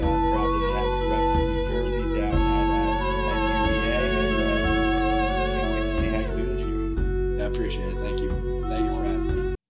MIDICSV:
0, 0, Header, 1, 7, 480
1, 0, Start_track
1, 0, Key_signature, 3, "minor"
1, 0, Tempo, 662252
1, 14, Time_signature, 7, 3, 24, 8
1, 6925, End_track
2, 0, Start_track
2, 0, Title_t, "Flute"
2, 0, Program_c, 0, 73
2, 11, Note_on_c, 0, 81, 88
2, 253, Note_on_c, 0, 85, 83
2, 264, Note_off_c, 0, 81, 0
2, 501, Note_on_c, 0, 83, 81
2, 512, Note_off_c, 0, 85, 0
2, 616, Note_on_c, 0, 81, 81
2, 627, Note_off_c, 0, 83, 0
2, 734, Note_off_c, 0, 81, 0
2, 745, Note_on_c, 0, 81, 92
2, 1003, Note_off_c, 0, 81, 0
2, 1213, Note_on_c, 0, 80, 88
2, 1545, Note_off_c, 0, 80, 0
2, 1695, Note_on_c, 0, 81, 92
2, 2176, Note_on_c, 0, 83, 84
2, 2187, Note_off_c, 0, 81, 0
2, 2356, Note_off_c, 0, 83, 0
2, 2356, Note_on_c, 0, 83, 67
2, 2412, Note_on_c, 0, 81, 85
2, 2423, Note_off_c, 0, 83, 0
2, 2654, Note_on_c, 0, 73, 73
2, 2665, Note_off_c, 0, 81, 0
2, 2883, Note_on_c, 0, 76, 82
2, 2894, Note_off_c, 0, 73, 0
2, 3362, Note_on_c, 0, 78, 91
2, 3373, Note_off_c, 0, 76, 0
2, 4077, Note_on_c, 0, 76, 76
2, 4088, Note_off_c, 0, 78, 0
2, 4809, Note_off_c, 0, 76, 0
2, 5285, Note_on_c, 0, 71, 68
2, 6225, Note_off_c, 0, 71, 0
2, 6243, Note_on_c, 0, 78, 85
2, 6584, Note_off_c, 0, 78, 0
2, 6925, End_track
3, 0, Start_track
3, 0, Title_t, "Viola"
3, 0, Program_c, 1, 41
3, 0, Note_on_c, 1, 71, 87
3, 1685, Note_off_c, 1, 71, 0
3, 1689, Note_on_c, 1, 73, 96
3, 4571, Note_on_c, 1, 69, 71
3, 4582, Note_off_c, 1, 73, 0
3, 5055, Note_off_c, 1, 69, 0
3, 5062, Note_on_c, 1, 66, 71
3, 6925, Note_off_c, 1, 66, 0
3, 6925, End_track
4, 0, Start_track
4, 0, Title_t, "Vibraphone"
4, 0, Program_c, 2, 11
4, 16, Note_on_c, 2, 64, 75
4, 395, Note_off_c, 2, 64, 0
4, 491, Note_on_c, 2, 66, 59
4, 681, Note_off_c, 2, 66, 0
4, 731, Note_on_c, 2, 64, 71
4, 1110, Note_off_c, 2, 64, 0
4, 1208, Note_on_c, 2, 66, 74
4, 1398, Note_off_c, 2, 66, 0
4, 1446, Note_on_c, 2, 64, 72
4, 1636, Note_off_c, 2, 64, 0
4, 1685, Note_on_c, 2, 64, 83
4, 2065, Note_off_c, 2, 64, 0
4, 2164, Note_on_c, 2, 66, 57
4, 2354, Note_off_c, 2, 66, 0
4, 2401, Note_on_c, 2, 64, 72
4, 2782, Note_off_c, 2, 64, 0
4, 2885, Note_on_c, 2, 66, 71
4, 3075, Note_off_c, 2, 66, 0
4, 3124, Note_on_c, 2, 64, 69
4, 3313, Note_off_c, 2, 64, 0
4, 3364, Note_on_c, 2, 64, 81
4, 3743, Note_off_c, 2, 64, 0
4, 3842, Note_on_c, 2, 66, 60
4, 4033, Note_off_c, 2, 66, 0
4, 4083, Note_on_c, 2, 64, 64
4, 4468, Note_off_c, 2, 64, 0
4, 4564, Note_on_c, 2, 66, 70
4, 4758, Note_off_c, 2, 66, 0
4, 4805, Note_on_c, 2, 64, 71
4, 5000, Note_off_c, 2, 64, 0
4, 5050, Note_on_c, 2, 66, 74
4, 5435, Note_off_c, 2, 66, 0
4, 5534, Note_on_c, 2, 69, 54
4, 5727, Note_off_c, 2, 69, 0
4, 5775, Note_on_c, 2, 66, 66
4, 6157, Note_off_c, 2, 66, 0
4, 6254, Note_on_c, 2, 64, 69
4, 6446, Note_off_c, 2, 64, 0
4, 6500, Note_on_c, 2, 64, 70
4, 6689, Note_off_c, 2, 64, 0
4, 6734, Note_on_c, 2, 66, 78
4, 6925, Note_off_c, 2, 66, 0
4, 6925, End_track
5, 0, Start_track
5, 0, Title_t, "String section"
5, 0, Program_c, 3, 48
5, 1685, Note_on_c, 3, 52, 67
5, 1685, Note_on_c, 3, 57, 60
5, 1688, Note_on_c, 3, 66, 68
5, 5023, Note_off_c, 3, 57, 0
5, 5024, Note_off_c, 3, 52, 0
5, 5025, Note_off_c, 3, 66, 0
5, 6925, End_track
6, 0, Start_track
6, 0, Title_t, "Analog synth bass"
6, 0, Program_c, 4, 38
6, 0, Note_on_c, 4, 30, 75
6, 1659, Note_off_c, 4, 30, 0
6, 1686, Note_on_c, 4, 30, 67
6, 5024, Note_off_c, 4, 30, 0
6, 5049, Note_on_c, 4, 30, 65
6, 6925, Note_off_c, 4, 30, 0
6, 6925, End_track
7, 0, Start_track
7, 0, Title_t, "Frame drum"
7, 18, Note_on_c, 9, 64, 64
7, 90, Note_off_c, 9, 64, 0
7, 743, Note_on_c, 9, 64, 19
7, 816, Note_off_c, 9, 64, 0
7, 974, Note_on_c, 9, 64, 60
7, 1047, Note_off_c, 9, 64, 0
7, 1209, Note_on_c, 9, 64, 21
7, 1282, Note_off_c, 9, 64, 0
7, 1686, Note_on_c, 9, 64, 53
7, 1758, Note_off_c, 9, 64, 0
7, 2640, Note_on_c, 9, 64, 56
7, 2712, Note_off_c, 9, 64, 0
7, 3362, Note_on_c, 9, 64, 56
7, 3435, Note_off_c, 9, 64, 0
7, 3845, Note_on_c, 9, 64, 19
7, 3918, Note_off_c, 9, 64, 0
7, 4330, Note_on_c, 9, 64, 63
7, 4403, Note_off_c, 9, 64, 0
7, 5055, Note_on_c, 9, 64, 47
7, 5128, Note_off_c, 9, 64, 0
7, 6015, Note_on_c, 9, 64, 53
7, 6088, Note_off_c, 9, 64, 0
7, 6734, Note_on_c, 9, 64, 52
7, 6806, Note_off_c, 9, 64, 0
7, 6925, End_track
0, 0, End_of_file